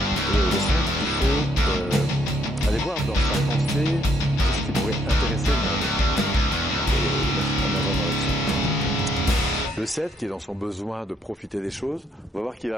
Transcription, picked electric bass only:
Already playing: G1
0.16 C#1
0.34 D1
0.51 G1
0.69 C#1
0.87 E1
1.05 C#1
1.22 C#1
1.39 C#1
1.57 D1
1.74 C#1
1.93 C#1
2.11 C#1
2.28 C#1
2.46 C#1
2.63 C#1
2.82 muted picked electric bass stroke
2.99 C#1
3.16 C#1
3.35 C#1
3.53 C#1
3.69 C#1
3.87 C#1
4.04 C#1
4.23 C#1
4.40 F#1
4.58 C#1
4.76 C#1
4.94 C#1
5.11 C#1
5.30 C#1
5.46 A1
5.65 G1
5.83 C#1
5.99 D1
6.18 G1
6.35 C#1
6.53 E1
6.71 C#1
6.87 C#1
9.28 C#1

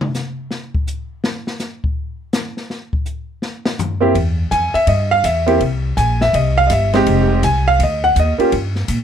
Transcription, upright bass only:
4.15 E2
4.51 F2
4.74 muted upright bass stroke
4.87 G2
5.24 E2
5.60 C2
5.97 A#1
6.33 C2
6.70 G1
7.07 F1
7.43 C2
7.79 D2
8.16 D#2
8.39 muted upright bass stroke
8.52 G2
8.88 A#2

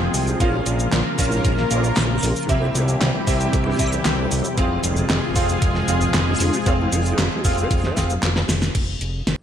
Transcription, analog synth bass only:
0.14 C2
0.40 A#1
0.66 A#1
0.93 A#1
1.19 A#1
1.45 A#1
1.71 A#1
1.97 A#1
2.23 A#1
2.49 C2
2.75 C2
3.01 C2
3.27 C2
3.53 C2
3.79 C2
4.06 C2
4.32 C2
4.58 F1
4.84 F1
5.10 F1
5.36 F1
5.62 F1
5.88 F1
6.14 F1
6.40 F1
6.66 F1
6.92 F1
7.19 F1
7.45 F1
7.71 F1
7.97 F1
8.23 F1
8.49 F1
8.75 F1
9.01 F1
9.27 F1

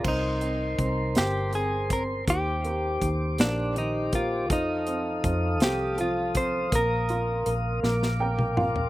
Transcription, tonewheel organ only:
0.04 A#4 C5 C6
2.28 G4 D6
4.50 A4 F5 D#6
6.73 A#4
7.84 D6

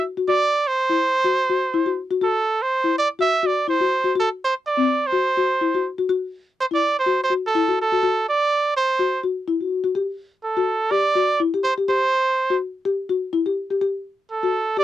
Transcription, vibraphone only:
0.17 F#4
0.28 F#4
0.90 E4
1.24 F#4
1.49 F#4
1.74 E4
1.86 F#4
2.11 F#4
2.21 F#4
2.84 E4
3.19 F#4
3.43 F#4
3.68 E4
3.81 F#4
4.04 F#4
4.15 F#4
4.77 C4
5.12 F#4
5.37 F#4
5.61 E4
5.74 F#4
5.98 F#4
6.09 F#4
6.71 E4
7.06 F#4
7.30 F#4
7.55 E4
7.68 F#4
7.92 F#4
8.03 F#4
8.99 F#4
9.23 F#4
9.48 E4
9.60 F#4
9.84 F#4
9.95 G4
10.57 F#4
10.91 G4
11.15 F#4
11.40 E4
11.54 G4
11.78 G4
11.88 G4
12.50 F#4
12.85 G4
13.09 F#4
13.33 E4
13.46 G4
13.71 G4
13.81 G4
14.43 F#4
14.77 G4

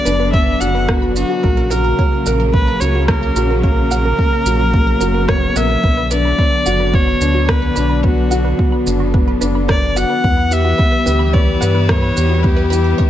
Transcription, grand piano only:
Already playing: B3 D4 F#4
0.06 D4
0.34 B3
0.61 F#4
0.89 B3
1.16 D4
1.44 A#3
1.71 F#4
1.99 A#3
2.26 A#4
2.54 A#3
2.81 F#4
3.09 A#3
3.36 F#4
3.64 A#3
3.92 A#4
4.19 A#3
4.46 F#4
4.74 A#3
5.02 F#4
5.29 A#3
5.56 A#4
5.84 B3
6.11 D4
6.39 B3
6.66 F#4
6.94 B3
7.21 D4
7.49 B3
7.76 D4
8.03 B3
8.31 F#4
8.59 B3
8.86 D4
9.14 B3
9.41 D4
9.68 B3
9.96 F#4
10.24 B3
10.51 G4
10.79 B3
11.06 G4
11.34 B3
11.61 B4
11.88 B3
12.16 G4
12.44 B3
12.71 G4
12.99 B3

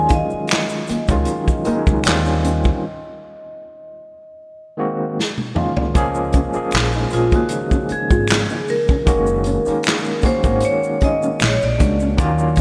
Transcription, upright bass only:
Already playing: D#2
0.33 muted upright bass stroke
0.90 muted upright bass stroke
1.09 C#2
1.67 muted upright bass stroke
1.87 C#2
2.06 D#2
5.96 C#2
6.56 muted upright bass stroke
6.74 A#1
7.13 A#1
7.91 muted upright bass stroke
8.11 G#1
9.07 F#1
9.67 muted upright bass stroke
10.24 muted upright bass stroke
10.45 G#1
11.41 A#1
11.63 A#1
11.81 C#2
12.19 D#2

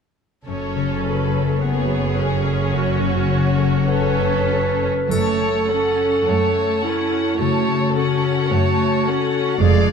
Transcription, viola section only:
0.48 C#4
1.63 B3
2.16 C#4
3.88 C#4
5.11 A3
5.70 C#4
6.27 A3
6.84 C#4
7.39 A3
7.96 C#4
8.51 A3
9.06 C#4
9.60 G#3

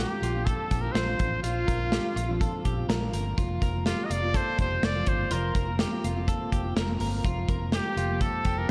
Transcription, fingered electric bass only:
0.22 A#1
0.71 A#1
0.94 A#1
1.20 A1
1.43 A#1
1.68 A#1
2.16 A#1
2.65 A#1
2.88 A#1
3.13 G1
3.38 F1
3.62 F1
4.10 F1
4.59 F1
4.82 F1
5.07 G1
5.31 F1
5.55 F1
6.04 F1
6.52 F1
6.76 F1
7.00 G1
7.24 F1
7.49 F1
7.97 F1
8.45 F1

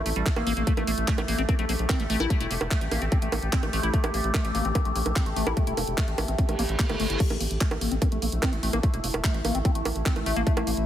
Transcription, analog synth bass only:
0.06 A1
0.16 A1
0.36 A1
0.47 A1
0.57 A1
0.77 A1
0.87 A1
0.98 A1
1.18 A1
1.28 A1
1.38 A1
1.59 A#1
1.69 A#1
1.79 A#1
2.00 A1
2.10 A1
2.20 A1
2.41 E1
2.51 E1
2.61 E1
2.81 A1
2.91 A1
3.02 A1
3.22 A1
3.32 A1
3.43 A1
3.63 A1
3.73 A1
3.83 A1
4.04 A1
4.14 A1
4.24 A1
4.45 A1
4.55 A1
4.65 A1
4.85 A#1
4.96 A#1
5.06 A#1
5.26 A1
5.36 A1
5.47 A1
5.67 E1
5.77 E1
5.87 E1
6.08 A1
6.18 A1
6.28 A1
6.49 A1
6.59 A1
6.69 A1
6.89 G1
7.00 G1
7.10 G1
7.30 A1
7.41 A1
7.51 A1
7.71 A1
7.81 A1
7.92 A1
8.12 A#1
8.22 A#1
8.32 A#1
8.53 A1
8.63 A1
8.73 A1
8.94 E1
9.04 E1
9.14 E1
9.34 A1
9.45 A1
9.55 A1
9.75 A1
9.85 A1
9.96 A1
10.16 A1
10.26 A1
10.36 A1
10.57 A1
10.67 A1
10.77 A1

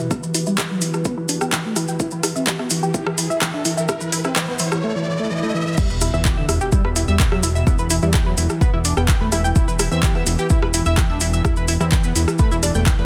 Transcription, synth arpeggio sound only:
0.11 E4
0.23 B4
0.34 E4
0.47 E4
0.58 G5
0.70 B4
0.82 E4
1.05 B4
1.18 E4
1.29 D4
1.41 G5
1.53 G5
1.65 B4
1.76 E4
1.88 G5
2.00 E4
2.12 B4
2.23 E4
2.36 E5
2.47 G4
2.59 E5
2.71 E4
2.83 G4
2.94 E4
3.06 B4
3.18 E4
3.30 E5
3.41 G5
3.54 E5
3.65 E4
3.77 E5
3.89 E4
4.01 B4
4.12 E4
4.25 E4
4.36 G5
4.48 B4
4.60 E4
5.78 E4 E5
5.90 B4 B5
6.01 E4 E5
6.14 E5 E6
6.25 G4 G5
6.37 E5 E6
6.49 E4 E5
6.61 G4 G5
6.72 E4 E5
6.85 B4 B5
6.96 E4 E5
7.08 E5 E6
7.20 G5 G6
7.32 E5 E6
7.43 E4 E5
7.55 E5 E6
7.67 E4 E5
7.79 B4 B5
7.90 E4 E5
8.03 E4 E5
8.14 G5 G6
8.26 B4 B5
8.38 E4 E5
8.61 B4 B5
8.73 E4 E5
8.85 D4 D5
8.97 G5 G6
9.08 G5 G6
9.21 B4 B5
9.32 E4 E5
9.44 G5 G6
9.56 E4 E5
9.68 B4 B5
9.79 E4 E5
9.91 E5 E6
10.03 G4 G5
10.15 E5 E6
10.27 E4 E5
10.39 G4 G5
10.50 E4 E5
10.62 B4 B5
10.74 E4 E5
10.86 E5 E6
10.98 G5 G6
11.10 E5 E6
11.21 E4 E5
11.33 E5 E6
11.45 E4 E5
11.57 B4 B5
11.68 E4 E5
11.81 E4 E5
11.92 G5 G6
12.04 B4 B5
12.16 E4 E5
12.39 B4 B5
12.52 E4 E5
12.63 D4 D5
12.75 G5 G6
12.87 G5 G6
12.99 B4 B5

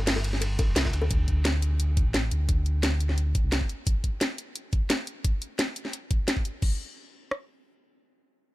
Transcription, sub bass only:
Already playing: G1
0.68 F1
0.76 C2
0.94 D2
1.11 D2
2.06 A1
2.31 D2
3.44 C2

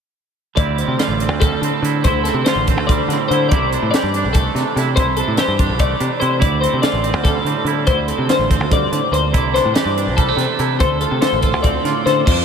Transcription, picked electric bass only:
0.57 D2
0.88 C3
1.08 A1
1.29 D2
1.61 D3
1.82 D3
2.05 D2
2.34 C3
2.56 A1
2.77 D2
3.08 D3
3.31 D3
3.52 C2
3.82 A2
4.03 G2
4.24 C2
4.55 C3
4.76 C3
4.97 C2
5.28 A2
5.48 G2
5.70 C2
6.00 C3
6.22 C3
6.41 D2
6.73 C3
6.93 A1
7.14 D2
7.44 D3
7.64 D3
7.87 D2
8.18 C3
8.39 A1
8.60 D2
8.92 D3
9.12 D2
9.35 C2
9.65 A2
9.85 G2
10.07 C2
10.37 C3
10.59 C3
10.80 D2
11.11 C3
11.32 A1
11.53 D2
11.84 D3
12.06 D3
12.27 F2

